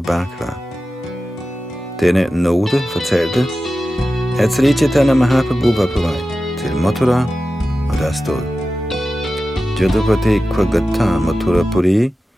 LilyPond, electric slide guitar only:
\new Staff \with { instrumentName = "Electric slide guitar" } { \time 6/8 \key b \dorian \tempo 4. = 61 r2. | r4 a'8 b'8 gis'8 fis'8~ | fis'4 e'4 fis'8 a'8 | gis'4. r4. |
r4. b'8 a'8 fis'8 | e'2~ e'8 r8 | }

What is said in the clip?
Bakra. Denne note fortalte, at Sri Chaitanya Mahaprabhu var på vej til Mathura, og der stod– Jadupati kva mathurapuri,